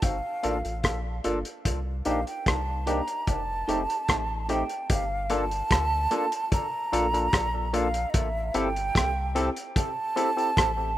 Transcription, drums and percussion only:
0.02 kick loud
0.02 closed hi-hat medium
0.43 closed hi-hat medium
0.65 closed hi-hat soft
0.84 kick medium
0.84 cross-stick medium
0.84 closed hi-hat medium
1.24 closed hi-hat medium
1.45 closed hi-hat medium
1.65 kick loud
1.65 closed hi-hat loud
2.05 closed hi-hat medium
2.27 closed hi-hat soft
2.46 kick loud
2.46 cross-stick loud
2.46 closed hi-hat medium
2.87 closed hi-hat medium
3.08 closed hi-hat soft
3.27 kick loud
3.27 closed hi-hat medium
3.69 closed hi-hat medium
3.90 closed hi-hat soft
4.08 kick loud
4.08 cross-stick loud
4.08 closed hi-hat medium
4.49 closed hi-hat medium
4.69 closed hi-hat medium
4.90 kick loud
4.90 closed hi-hat loud
5.30 closed hi-hat medium
5.51 closed hi-hat soft
5.71 kick loud
5.71 cross-stick loud
5.71 closed hi-hat medium
6.11 closed hi-hat medium
6.32 closed hi-hat medium
6.52 kick loud
6.52 closed hi-hat medium
6.93 closed hi-hat medium
7.14 closed hi-hat medium
7.33 kick loud
7.33 cross-stick loud
7.33 closed hi-hat medium
7.74 closed hi-hat medium
7.94 closed hi-hat medium
8.14 kick loud
8.14 closed hi-hat loud
8.54 closed hi-hat medium
8.76 closed hi-hat soft
8.95 kick loud
8.95 cross-stick loud
8.95 closed hi-hat medium
9.36 closed hi-hat medium
9.56 closed hi-hat medium
9.76 kick loud
9.76 closed hi-hat medium
10.17 closed hi-hat medium
10.38 closed hi-hat medium
10.57 kick loud
10.57 cross-stick loud
10.57 closed hi-hat medium

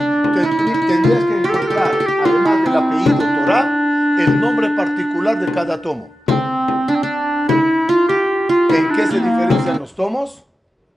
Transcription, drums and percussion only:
0.24 frame drum medium
1.05 frame drum medium
2.25 frame drum medium
3.06 frame drum medium
3.47 frame drum medium
4.27 frame drum medium
5.47 frame drum medium
6.28 frame drum medium
6.68 frame drum medium
7.49 frame drum medium
8.70 frame drum medium
9.50 frame drum medium

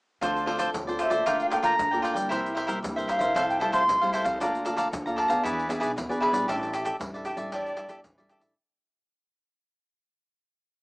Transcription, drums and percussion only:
0.22 pandeiro medium
0.22 shaker medium
0.22 surdo medium
0.36 pandeiro soft
0.36 shaker soft
0.47 pandeiro medium
0.59 pandeiro medium
0.59 shaker medium
0.59 surdo soft
0.74 pandeiro medium
0.74 shaker medium
0.74 surdo loud
0.88 pandeiro soft
0.88 shaker soft
0.99 pandeiro medium
0.99 shaker medium
0.99 surdo soft
1.11 pandeiro medium
1.11 shaker medium
1.26 pandeiro medium
1.26 shaker medium
1.26 surdo medium
1.40 pandeiro soft
1.40 shaker soft
1.52 pandeiro medium
1.52 shaker medium
1.63 pandeiro medium
1.63 shaker medium
1.63 surdo soft
1.79 pandeiro medium
1.79 shaker medium
1.79 surdo loud
1.93 pandeiro soft
1.93 shaker soft
2.05 pandeiro medium
2.05 shaker medium
2.05 surdo soft
2.16 pandeiro medium
2.16 shaker medium
2.16 surdo soft
2.32 pandeiro medium
2.32 shaker medium
2.32 surdo medium
2.46 pandeiro soft
2.46 shaker soft
2.57 pandeiro medium
2.69 pandeiro medium
2.69 shaker medium
2.69 surdo soft
2.84 pandeiro medium
2.84 shaker medium
2.84 surdo loud
2.98 pandeiro soft
2.98 shaker soft
3.09 pandeiro medium
3.09 shaker medium
3.09 surdo soft
3.21 pandeiro medium
3.21 shaker medium
3.36 pandeiro medium
3.36 shaker medium
3.36 surdo medium
3.50 pandeiro soft
3.50 shaker soft
3.61 pandeiro medium
3.74 pandeiro medium
3.74 shaker medium
3.74 surdo soft
3.89 pandeiro medium
3.89 shaker medium
3.89 surdo medium
4.03 pandeiro soft
4.03 shaker soft
4.14 pandeiro medium
4.14 shaker medium
4.14 surdo soft
4.25 pandeiro medium
4.25 shaker medium
4.25 surdo soft
4.41 pandeiro medium
4.41 shaker medium
4.41 surdo medium
4.55 pandeiro soft
4.55 shaker soft
4.66 pandeiro medium
4.66 shaker medium
4.78 pandeiro medium
4.78 shaker medium
4.78 surdo soft
4.93 pandeiro medium
4.93 shaker medium
4.93 surdo loud
5.07 pandeiro soft
5.07 shaker soft
5.18 pandeiro medium
5.18 surdo soft
5.30 pandeiro medium
5.30 shaker medium
5.45 pandeiro medium
5.45 shaker medium
5.45 surdo medium
5.59 pandeiro soft
5.59 shaker soft
5.70 pandeiro medium
5.70 shaker medium
5.82 pandeiro soft
5.82 shaker medium
5.82 surdo soft
5.98 pandeiro medium
5.98 shaker medium
5.98 surdo medium
6.11 pandeiro soft
6.11 shaker soft
6.22 pandeiro medium
6.34 pandeiro medium
6.34 shaker medium
6.34 surdo soft
6.49 pandeiro medium
6.49 shaker medium
6.49 surdo medium
6.63 pandeiro soft
6.63 shaker soft
6.74 pandeiro medium
6.74 shaker medium
6.85 pandeiro medium
6.85 shaker medium
6.85 surdo soft
7.01 pandeiro medium
7.01 shaker medium
7.01 surdo loud
7.14 pandeiro soft
7.14 shaker soft
7.25 pandeiro medium
7.25 shaker medium
7.25 surdo soft
7.37 pandeiro medium
7.37 shaker medium
7.52 pandeiro medium
7.52 shaker medium
7.52 surdo medium
7.66 pandeiro soft
7.66 shaker soft
7.77 pandeiro medium
7.77 shaker medium
7.89 pandeiro medium
7.89 shaker medium
7.89 surdo soft
8.04 pandeiro medium
8.04 shaker medium
8.04 surdo medium
8.18 pandeiro soft
8.18 shaker soft
8.30 pandeiro medium
8.30 shaker medium
8.30 surdo soft
8.41 pandeiro medium
8.41 shaker medium
8.41 surdo soft

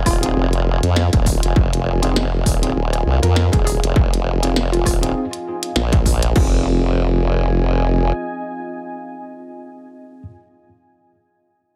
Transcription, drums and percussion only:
0.06 kick medium
0.06 cross-stick medium
0.06 open hi-hat medium
0.23 closed hi-hat medium
0.53 closed hi-hat soft
0.83 closed hi-hat medium
0.96 snare loud
1.13 kick loud
1.13 closed hi-hat soft
1.26 kick medium
1.26 open hi-hat medium
1.43 closed hi-hat medium
1.56 kick loud
1.73 closed hi-hat medium
2.03 closed hi-hat medium
2.16 snare loud
2.46 kick medium
2.46 open hi-hat medium
2.63 closed hi-hat medium
2.93 cross-stick soft
2.93 closed hi-hat soft
3.23 closed hi-hat medium
3.36 snare loud
3.53 kick loud
3.53 closed hi-hat medium
3.67 cross-stick soft
3.67 open hi-hat medium
3.84 closed hi-hat medium
3.96 kick loud
4.14 closed hi-hat medium
4.43 closed hi-hat medium
4.56 snare loud
4.74 closed hi-hat soft
4.86 kick medium
4.86 cross-stick medium
4.86 open hi-hat medium
5.03 closed hi-hat medium
5.33 closed hi-hat soft
5.63 closed hi-hat medium
5.76 snare loud
5.93 kick loud
5.93 closed hi-hat medium
6.06 kick medium
6.06 open hi-hat medium
6.23 closed hi-hat medium
6.36 kick loud
6.36 crash medium

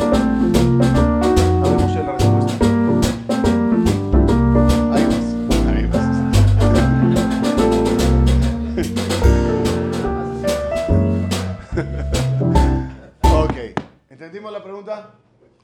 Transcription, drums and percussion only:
0.13 brush sweep medium
0.13 kick soft
0.13 snare soft
0.54 kick soft
0.54 snare medium
0.54 hi-hat pedal medium
0.82 snare soft
0.94 brush sweep soft
0.94 kick soft
0.94 snare soft
1.22 snare soft
1.36 kick soft
1.36 snare medium
1.36 hi-hat pedal medium
1.64 snare soft
1.78 brush sweep soft
1.78 kick soft
1.78 snare soft
2.19 kick soft
2.19 snare medium
2.19 hi-hat pedal soft
2.47 snare soft
2.61 brush sweep medium
2.61 kick soft
2.61 snare soft
3.02 kick soft
3.02 snare medium
3.02 hi-hat pedal medium
3.30 snare soft
3.44 brush sweep soft
3.44 kick soft
3.44 snare soft
3.85 kick soft
3.85 snare medium
3.85 hi-hat pedal medium
4.13 kick medium
4.27 brush sweep soft
4.27 kick soft
4.27 snare soft
4.68 kick soft
4.68 snare medium
4.68 hi-hat pedal medium
4.96 snare medium
5.09 brush sweep soft
5.09 kick soft
5.09 snare soft
5.50 kick soft
5.50 snare medium
5.50 hi-hat pedal medium
5.92 brush sweep soft
5.92 kick soft
5.92 snare soft
6.33 kick soft
6.33 snare medium
6.33 hi-hat pedal medium
6.46 snare soft
6.60 snare soft
6.74 brush sweep soft
6.74 kick soft
6.74 snare soft
7.15 kick soft
7.15 snare medium
7.15 hi-hat pedal medium
7.30 snare soft
7.43 snare soft
7.57 brush sweep soft
7.57 kick soft
7.57 snare soft
7.71 snare soft
7.84 snare soft
7.98 kick soft
7.98 snare medium
7.98 hi-hat pedal medium
8.26 snare soft
8.40 brush sweep soft
8.40 kick soft
8.40 snare soft
8.83 hi-hat pedal medium
8.96 snare medium
9.09 snare medium
9.23 brush sweep soft
9.23 kick medium
9.23 crash medium
9.64 snare medium
9.64 hi-hat pedal soft
9.92 snare soft
10.06 brush sweep soft
10.06 kick soft
10.47 snare medium
10.47 hi-hat pedal medium
10.75 snare soft
10.89 brush sweep soft
10.89 kick soft
11.31 snare medium
11.31 hi-hat pedal medium
11.72 brush sweep soft
11.72 kick soft
12.14 snare medium
12.14 hi-hat pedal medium
12.55 kick medium
12.55 snare medium
13.23 kick medium
13.23 snare medium
13.23 crash medium

